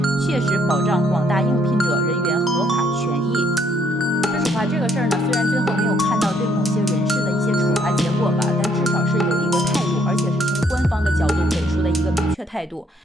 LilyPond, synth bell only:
\new Staff \with { instrumentName = "Synth bell" } { \time 4/4 \key ees \minor \tempo 4 = 136 f'''4 f'''8 ees'''8 r2 | f'''4 f'''8 ces'''8 des'''4. f'''8 | ges'''4 ges'''8 f'''8 r2 | ges'''4 ges'''8 des'''8 ees'''4 r4 |
f'''4 f'''8 ees'''8 r2 | f'''4 f'''8 ces'''8 des'''4. f'''8 | ges'''4 ges'''8 f'''8 r2 | }